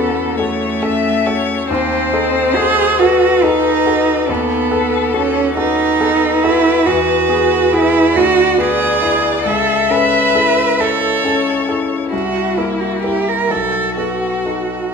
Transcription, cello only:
0.00 0.39 B3 medium
0.38 1.69 A3 medium
1.70 2.57 C4 medium
2.56 3.00 G#4 medium
2.99 3.45 F#4 medium
3.44 4.32 D#4 medium
4.30 5.15 B3 medium
5.14 5.57 C#4 medium
5.58 6.46 D#4 medium
6.44 6.88 E4 medium
6.86 7.75 F#4 medium
7.73 8.18 E4 medium
8.16 8.61 F#4 medium
8.60 9.46 G#4 medium
9.46 9.93 A4 medium
9.91 10.82 B4 medium
10.80 11.69 A4 medium
12.11 12.59 F#4 medium
12.58 12.82 E4 medium
12.80 13.03 F#4 medium
13.03 13.30 G4 medium
13.28 13.53 A#4 medium
13.51 13.97 A4 medium
13.98 14.94 F#4 soft

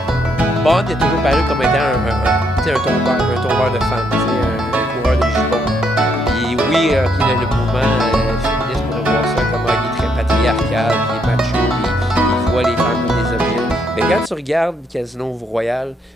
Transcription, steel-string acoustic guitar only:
0.08 0.67 E2 medium
0.38 0.68 E3 medium
0.38 0.69 G#3 loud
0.38 0.69 B3 medium
0.38 0.69 E4 loud
0.70 1.29 B2 medium
0.99 1.17 E3 medium
0.99 1.17 G#3 medium
0.99 1.17 B3 medium
0.99 1.15 E4 loud
1.16 1.32 B3 medium
1.16 1.31 E4 medium
1.31 1.61 D3 medium
1.63 1.92 D3 medium
1.63 1.93 A3 loud
1.63 1.93 D4 loud
1.63 1.94 F#4 loud
1.94 2.23 G#2 medium
2.26 2.55 F#2 medium
2.57 3.15 E2 medium
2.88 3.17 E3 medium
2.88 3.17 G#3 medium
2.88 3.18 B3 medium
2.88 3.18 E4 loud
3.19 3.48 F#2 medium
3.50 3.79 G#2 medium
3.81 4.40 A2 medium
4.11 4.27 E3 medium
4.11 4.28 A3 medium
4.11 4.28 C#4 loud
4.11 4.27 E4 medium
4.28 4.43 C#4 medium
4.28 4.42 E4 medium
4.43 4.72 B2 medium
4.73 5.03 C#3 medium
5.05 5.34 D3 medium
5.35 5.64 D3 medium
5.35 5.65 A3 medium
5.35 5.65 D4 medium
5.35 5.66 F#4 loud
5.67 6.25 A2 loud
5.97 6.13 D3 medium
5.97 6.13 A3 medium
5.97 6.14 D4 loud
5.97 6.13 F#4 medium
6.14 6.28 D4 medium
6.14 6.27 F#4 medium
6.28 6.87 E2 medium
6.58 6.88 D3 loud
6.58 6.88 G#3 loud
6.58 6.89 B3 loud
6.58 6.89 E4 loud
6.90 7.19 F#2 medium
7.21 7.50 G#2 medium
7.52 8.11 A2 loud
7.81 8.12 E3 medium
7.81 8.12 A3 medium
7.81 8.12 C#4 medium
7.81 8.13 E4 loud
8.13 8.43 B2 medium
8.44 8.74 C#3 medium
8.74 9.04 D3 medium
9.05 9.35 D3 medium
9.05 9.36 A3 loud
9.05 9.36 D4 medium
9.05 9.36 F#4 medium
9.37 9.67 E3 medium
9.67 9.97 B2 medium
9.98 10.58 C#3 medium
10.29 10.59 E3 medium
10.29 10.60 A3 loud
10.29 10.60 C#4 medium
10.29 10.60 E4 loud
10.61 10.91 D3 medium
10.93 11.22 A2 medium
11.23 11.82 B2 medium
11.54 11.70 F#3 medium
11.54 11.71 B3 medium
11.54 11.71 D#4 medium
11.54 11.70 F#4 loud
11.71 11.86 D#4 soft
11.71 11.85 F#4 medium
11.86 12.44 F#2 loud
12.15 12.45 F#3 medium
12.15 12.46 B3 medium
12.15 12.46 D#4 loud
12.15 12.46 F#4 loud
12.47 13.06 E2 medium
12.77 12.93 E3 medium
12.77 12.94 G#3 medium
12.77 12.94 B3 medium
12.77 12.93 E4 medium
12.94 13.09 B3 soft
12.94 13.08 E4 medium
13.08 13.67 B2 medium
13.39 13.69 E3 medium
13.39 13.69 G#3 medium
13.39 13.69 B3 medium
13.39 13.70 E4 loud
13.70 14.26 E2 medium
14.01 14.26 E3 medium
14.01 14.26 G#3 medium
14.01 14.26 B3 medium
14.01 14.26 E4 medium

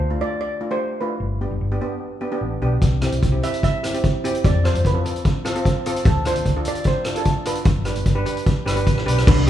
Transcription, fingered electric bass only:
0.00 0.16 D2 medium
1.20 1.44 G1 medium
1.51 1.59 G1 medium
1.61 1.77 G1 medium
2.41 2.60 A1 medium
2.62 2.80 B1 medium
2.82 3.06 C2 medium
3.12 3.21 C2 medium
3.23 3.39 C2 medium
4.44 4.68 F2 medium
4.75 4.82 F2 medium
4.84 5.00 F2 medium
6.06 6.29 D2 medium
6.35 6.43 D2 medium
6.45 6.61 D2 medium
7.65 7.90 G1 medium
7.96 8.04 G1 medium
8.06 8.22 G1 medium
8.66 8.85 G1 medium
8.86 9.05 A1 medium
9.07 9.25 B1 medium
9.27 9.49 C2 loud

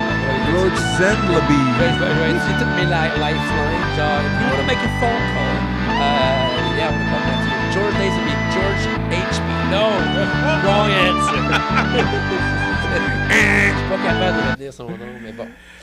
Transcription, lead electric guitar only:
0.00 0.77 A5 loud
0.78 1.13 F#5 medium
1.13 1.76 E5 medium
1.80 3.16 F#5 loud
3.16 3.83 A5 loud
3.84 4.54 G5 loud
4.52 5.50 B5 loud
5.90 6.60 B5 loud
6.58 7.27 A5 loud
7.28 7.97 A5 loud
7.96 8.93 B5 loud
9.99 10.63 F#5 loud
10.65 10.99 E5 loud
11.00 11.33 D5 medium
11.33 11.82 E5 loud
11.85 12.00 F#5 loud
12.01 13.35 G5 loud
14.08 14.56 F#5 loud

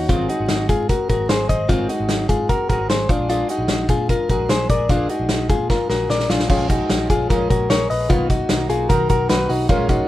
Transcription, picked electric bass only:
0.09 0.26 G#1 medium
0.40 0.48 G#1 medium
0.50 0.66 G#1 medium
0.69 0.94 G#2 medium
1.09 1.26 G#1 medium
1.30 1.46 G#1 loud
1.49 1.66 G#1 medium
1.69 1.86 G#1 loud
2.00 2.08 G#1 medium
2.09 2.26 G#1 medium
2.29 2.54 G#2 medium
2.70 2.86 G#1 medium
2.89 3.05 G#1 loud
3.09 3.42 A#1 medium
3.59 3.67 A#1 medium
3.68 3.85 A#1 medium
3.89 4.14 A#2 loud
4.30 4.46 A#1 loud
4.49 4.66 A#1 loud
4.70 4.86 A#1 medium
4.89 5.06 A#1 loud
5.20 5.28 A#1 medium
5.29 5.51 A#1 medium
5.50 5.74 A#2 medium
5.90 6.06 A#1 medium
6.09 6.26 A#1 medium
6.30 6.46 A#1 medium
6.50 6.83 A#1 loud
6.90 7.06 A#1 medium
7.10 7.26 A#1 medium
7.31 7.47 A#1 loud
7.50 7.67 A#1 medium
7.70 7.86 A#1 loud
7.91 8.07 A#1 medium
8.10 8.43 B1 loud
8.50 8.66 B1 medium
8.70 8.86 B1 medium
8.90 9.06 B1 loud
9.10 9.26 B1 loud
9.30 9.46 B1 loud
9.50 9.66 B1 medium
9.69 10.02 A#1 loud

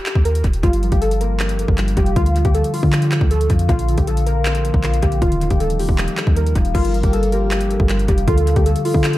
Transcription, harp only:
0.00 0.52 A3 loud
0.63 2.21 G2 medium
0.82 1.96 F3 medium
1.01 1.77 G3 medium
1.21 1.58 A#3 medium
1.40 2.73 D4 medium
1.59 2.60 A#3 medium
1.78 2.21 G3 loud
1.97 2.21 F3 medium
2.16 3.74 D3 medium
2.35 3.49 F3 medium
2.54 3.30 A3 medium
2.74 3.11 D4 loud
2.93 4.77 D5 medium
3.12 5.28 D4 medium
3.31 3.75 A3 loud
3.50 3.74 F3 medium
3.69 3.93 A#2 medium
3.88 5.01 D3 medium
4.07 4.82 F3 medium
4.26 4.64 A#3 loud
4.46 7.46 C4 medium
4.65 5.79 A#3 medium
4.84 5.08 F3 medium
5.03 5.27 D3 medium
5.22 6.80 D#3 medium
5.41 6.54 F3 medium
5.60 6.35 G3 medium
5.79 6.17 A#3 loud
5.98 7.57 D#4 medium
6.17 7.32 A#3 medium
6.36 6.80 G3 medium
6.56 6.80 F3 medium
6.75 8.33 G2 medium
6.94 8.07 F3 medium
7.13 7.88 G3 medium
7.32 7.70 A#3 medium
7.51 8.85 D4 medium
7.70 8.72 A#3 medium
7.90 8.33 G3 loud
8.08 8.33 F3 medium
8.28 9.18 D3 medium
8.47 9.18 F3 medium
8.66 9.18 A3 medium
8.85 9.18 D4 loud
9.04 9.18 D5 medium

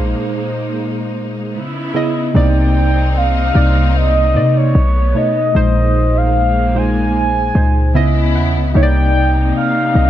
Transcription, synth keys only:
0.00 0.14 A#2 loud
0.00 0.15 G#3 medium
0.00 0.18 D#4 medium
0.00 0.15 C5 loud
1.94 2.19 C#3 medium
1.94 2.20 B3 medium
1.94 2.20 E4 medium
1.94 2.21 D#5 loud
2.34 3.09 C3 medium
2.34 3.10 A#3 medium
2.34 3.10 D#4 medium
2.34 3.10 D5 loud
3.54 4.04 C3 medium
3.54 4.05 A#3 medium
3.54 4.05 D#4 medium
3.54 4.06 D5 medium
4.34 4.75 C3 medium
4.34 4.75 A#3 medium
4.34 4.75 D#4 medium
4.34 4.76 D5 medium
5.14 5.39 B2 medium
5.14 5.40 A3 medium
5.14 5.40 D#4 medium
5.14 5.41 C#5 medium
5.54 6.29 A#2 loud
5.54 6.30 G#3 medium
5.54 6.30 D#4 medium
5.54 6.30 C5 loud
6.74 7.24 A#2 medium
6.74 7.25 G#3 medium
6.74 7.25 D#4 medium
6.74 7.26 C5 medium
7.54 7.94 A#2 medium
7.54 7.95 G#3 medium
7.54 7.95 D#4 medium
7.54 7.96 C5 medium
7.94 8.58 C#3 medium
7.94 8.59 B3 medium
7.94 8.59 E4 medium
7.94 8.14 D#5 loud
7.94 8.14 E5 medium
8.15 8.34 D#5 medium
8.35 8.72 F#5 medium
8.74 9.49 C3 loud
8.74 9.50 A#3 medium
8.74 9.50 D#4 medium
8.74 8.82 C#5 medium
8.83 9.54 D5 loud
9.94 10.09 C3 medium
9.94 10.09 A#3 medium
9.94 10.09 D#4 medium
9.94 10.09 D#5 medium

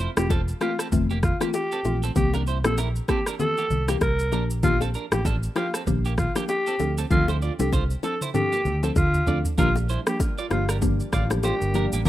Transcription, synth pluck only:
0.00 0.13 A3 medium
0.00 0.13 C4 medium
0.00 0.13 E4 medium
0.00 0.13 F4 loud
0.17 0.32 E3 medium
0.17 0.32 A3 medium
0.17 0.32 C4 medium
0.17 0.32 F4 medium
0.61 0.80 E3 medium
0.61 0.81 A3 medium
0.61 0.81 C4 medium
0.61 0.81 F4 medium
0.92 1.11 E3 medium
0.92 1.12 A3 medium
0.92 1.12 C4 medium
0.92 1.12 F4 loud
1.41 1.56 E3 medium
1.41 1.56 A3 medium
1.41 1.56 C4 medium
1.41 1.56 F4 medium
1.85 2.04 E3 medium
1.85 2.04 A3 medium
1.85 2.04 C4 medium
1.85 2.05 F4 medium
2.16 2.60 E3 medium
2.16 2.60 A#3 medium
2.16 2.60 C4 medium
2.16 2.60 G4 loud
2.64 2.80 E3 medium
2.64 2.80 A#3 medium
2.64 2.80 C4 medium
2.64 2.80 G4 medium
3.08 3.28 E3 medium
3.08 3.28 A#3 medium
3.08 3.28 C4 medium
3.08 3.28 G4 medium
3.39 3.59 E3 loud
3.39 3.59 A#3 medium
3.39 3.59 C4 medium
3.39 3.59 G4 loud
3.88 4.03 E3 medium
3.88 4.03 A#3 medium
3.88 4.03 C4 medium
3.88 4.04 G4 medium
4.32 4.52 F3 medium
4.32 4.52 A#3 medium
4.32 4.52 D4 medium
4.32 4.52 G4 medium
4.63 5.08 F3 medium
4.63 5.08 A#3 medium
4.63 5.08 D4 medium
4.63 5.08 G4 loud
5.12 5.27 F3 medium
5.12 5.27 A#3 medium
5.12 5.27 D4 medium
5.12 5.27 G4 medium
5.56 5.75 F3 medium
5.56 5.75 A#3 medium
5.56 5.75 D4 medium
5.56 5.76 G4 medium
5.87 6.06 F3 medium
5.87 6.06 A#3 medium
5.87 6.06 D4 medium
5.87 6.07 G4 loud
6.36 6.51 F3 medium
6.36 6.51 A#3 medium
6.36 6.51 D4 medium
6.36 6.51 G4 medium
6.79 6.99 F3 medium
6.79 6.99 C4 medium
6.79 6.99 D4 medium
6.79 6.99 A4 medium
7.10 7.55 F3 medium
7.10 7.55 C4 medium
7.10 7.55 D4 medium
7.10 7.55 A4 loud
7.59 7.74 F3 medium
7.59 7.75 C4 medium
7.59 7.75 D4 medium
7.59 7.75 A4 medium
8.03 8.23 F3 medium
8.03 8.23 C4 medium
8.03 8.23 D4 medium
8.03 8.23 A4 medium
8.34 8.54 F3 loud
8.34 8.54 C4 medium
8.34 8.54 D4 medium
8.34 8.54 A4 loud
8.83 8.98 F3 medium
8.83 8.98 C4 medium
8.83 8.98 D4 medium
8.83 8.98 A4 medium
9.27 9.46 F3 medium
9.27 9.46 C4 medium
9.27 9.47 D4 medium
9.27 9.47 A4 medium
9.58 10.02 F3 medium
9.58 10.03 A#3 medium
9.58 10.03 D4 medium
9.58 10.03 G4 loud
10.07 10.22 F3 medium
10.07 10.22 A#3 medium
10.07 10.22 D4 medium
10.07 10.22 G4 medium
10.51 10.70 F3 medium
10.51 10.70 A#3 medium
10.51 10.70 D4 medium
10.51 10.71 G4 medium
10.82 11.01 F3 loud
10.82 11.01 A#3 medium
10.82 11.01 D4 medium
10.82 11.01 G4 loud
11.31 11.46 F3 medium
11.31 11.46 A#3 medium
11.31 11.46 D4 medium
11.31 11.46 G4 medium
11.74 11.94 F3 medium
11.74 11.94 A#3 medium
11.74 11.94 D4 medium
11.74 11.94 G4 medium
12.05 12.08 F3 medium

